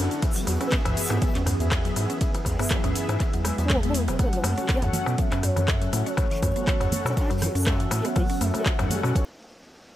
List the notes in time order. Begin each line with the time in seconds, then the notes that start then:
Already playing: D3 A3 D4 E4 F#4 A4 F#5
0.11 closed hi-hat, cabasa
0.22 E3 B3 G#4 E5, kick, closed hi-hat, darbuka tek, cabasa
0.36 F#3, closed hi-hat, cabasa
0.47 E2, open hi-hat, darbuka ka, cabasa
0.61 B3 C#4 G#4 E5, closed hi-hat, darbuka tek, cabasa
0.72 kick, cross-stick, clap, closed hi-hat, cabasa
0.85 C#2 E3 B3 G#4 E5, closed hi-hat, mid tom, darbuka tek, cabasa
0.97 open hi-hat, cabasa
1.10 G#2 B3, darbuka ka, darbuka tek, cabasa
1.22 F#3 B3 G#4 E5, kick, closed hi-hat, cabasa
1.35 E2 C#4, clap, closed hi-hat, cabasa
1.46 cross-stick, mid tom, open hi-hat, darbuka tek, cabasa
1.60 E2 B3 G#4 E5, closed hi-hat, cabasa
1.71 kick, cross-stick, clap, closed hi-hat, darbuka tek, cabasa
1.85 F#3, closed hi-hat, cabasa
1.96 G#2 B3 G#4 E5, open hi-hat, darbuka tek, cabasa
2.10 C#4, closed hi-hat, cabasa
2.21 B3 E4 G#4 E5, kick, closed hi-hat, cabasa
2.34 E3, closed hi-hat, darbuka tek, cabasa
2.45 E2, kick, open hi-hat, darbuka ka, cabasa
2.59 B3 G#4 E5, closed hi-hat, mid tom, darbuka tek, cabasa
2.71 F#3, kick, cross-stick, clap, closed hi-hat, cabasa
2.84 C#2 B3 C#4 G#4 E5, closed hi-hat, mid tom, darbuka tek, cabasa
2.95 open hi-hat, cabasa
3.09 G#2, closed hi-hat, darbuka ka, cabasa
3.20 B3 G#4 E5, kick, clap, closed hi-hat, darbuka tek, cabasa
3.33 E2 F#3, closed hi-hat, cabasa
3.45 G#3 B3 G#4 E5, cross-stick, open hi-hat, darbuka tek, cabasa
3.58 E2 F#3 B3 G#4 E5, closed hi-hat, cabasa
3.70 G#3, kick, cross-stick, clap, closed hi-hat, darbuka tek, cabasa
3.83 G#3 B3 G#4 E5, closed hi-hat, cabasa
3.94 open hi-hat, cabasa
4.08 E1 F#3, closed hi-hat, darbuka tek, cabasa
4.19 F#3 C#4 F#4 A4 F#5, kick, closed hi-hat, darbuka tek, high conga, cabasa
4.33 F#3, closed hi-hat, cabasa
4.44 F#2 F#5, open hi-hat, darbuka ka, darbuka tek, high conga, cabasa
4.57 C#4 A4 F#5, closed hi-hat, high conga, cabasa
4.69 kick, cross-stick, clap, closed hi-hat, darbuka tek, cabasa
4.82 E2 E3 C#4 A4 F#5, closed hi-hat, mid tom, cabasa
4.93 open hi-hat, high conga, low conga, cabasa
5.06 B2 B3, darbuka ka, darbuka tek, cabasa
5.18 F#3 C#4 A4 E5 F#5, kick, closed hi-hat, cabasa
5.32 F#2 C#4, clap, closed hi-hat, darbuka tek, cabasa
5.43 C#5, cross-stick, mid tom, open hi-hat, cabasa
5.56 F#2 C#4 A4 F#5, closed hi-hat, darbuka tek, low conga, cabasa
5.68 E5, kick, cross-stick, clap, closed hi-hat, cabasa
5.82 F#3, closed hi-hat, cabasa
5.93 A2 C#4 A4 F#5, open hi-hat, darbuka tek, high conga, cabasa
6.06 C#4 C#5, closed hi-hat, cabasa
6.17 C#4 A4 F#5, kick, closed hi-hat, darbuka tek, high conga, cabasa
6.31 E3, closed hi-hat, cabasa
6.43 F#2, kick, open hi-hat, high conga, darbuka tek, cabasa
6.56 B3 C#4 A4 F#5, closed hi-hat, high conga, cabasa
6.67 F#3, kick, cross-stick, clap, closed hi-hat, cabasa
6.81 E2 C#4 A4 F#5, closed hi-hat, mid tom, darbuka tek, cabasa
6.92 open hi-hat, high conga, low conga, cabasa
7.05 B2, darbuka ka, darbuka tek, cabasa
7.17 C#4 A4 F#5, kick, closed hi-hat, cabasa
7.30 F#2 F#3, closed hi-hat, darbuka tek, cabasa
7.42 cross-stick, open hi-hat, low conga, cabasa
7.55 F#2 C#4 A4 F#5, closed hi-hat, cabasa
7.67 E5, kick, cross-stick, clap, closed hi-hat, darbuka tek, cabasa
7.80 E3, closed hi-hat, cabasa
7.91 A2 C#4 A4 F#5, open hi-hat, darbuka tek, high conga, cabasa
8.05 B3, closed hi-hat, cabasa
8.16 F#3 C#4 A4 F#5, kick, closed hi-hat, darbuka tek, high conga, cabasa
8.30 C#4, closed hi-hat, cabasa
8.41 F#2 E5, open hi-hat, darbuka ka, high conga, cabasa
8.54 C#4 A4 F#5, closed hi-hat, darbuka tek, high conga, cabasa
8.66 kick, cross-stick, clap, closed hi-hat, cabasa
8.79 E2 F#3 C#4 A4 F#5, closed hi-hat, mid tom, darbuka tek, cabasa
8.90 open hi-hat, high conga, low conga, cabasa
9.03 B2 C#4, darbuka ka, darbuka tek, cabasa
9.15 C#4 A4 C#5 F#5, kick, closed hi-hat, cabasa